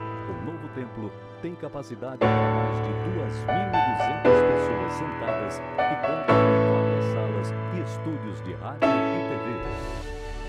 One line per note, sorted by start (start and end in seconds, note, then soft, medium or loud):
0.00 2.17 A2 medium
0.00 2.17 E3 medium
0.00 2.23 E4 medium
0.00 2.23 G4 medium
0.00 2.22 A4 medium
0.00 1.10 B4 medium
0.00 2.22 C#5 medium
2.21 4.21 D2 medium
2.21 4.21 A2 medium
2.21 3.18 D4 medium
2.21 3.18 F#4 medium
2.21 3.18 A4 medium
2.21 2.72 C#5 medium
3.48 3.73 D5 soft
3.48 3.72 F#5 medium
3.73 3.98 F#5 medium
3.73 3.98 A5 medium
3.99 4.48 D5 soft
3.99 4.48 F#5 medium
4.25 6.24 E2 medium
4.25 6.24 B2 medium
4.25 6.18 D4 medium
4.25 6.18 E4 medium
4.25 4.31 G4 medium
4.25 6.18 B4 medium
4.32 6.21 G#4 medium
5.27 5.75 C#5 soft
5.27 5.75 E5 medium
5.78 6.02 D5 medium
5.78 6.02 F#5 medium
6.03 6.28 C#5 medium
6.03 6.28 E5 medium
6.28 10.02 A2 medium
6.28 10.02 E3 medium
6.28 8.21 C#4 medium
6.28 8.21 E4 medium
6.28 8.22 A4 medium
6.28 8.22 C#5 medium
6.28 8.22 E5 medium
8.82 10.02 C#4 medium
8.82 10.02 E4 medium
8.82 10.02 A4 medium
8.82 10.02 C#5 medium
8.82 10.02 E5 medium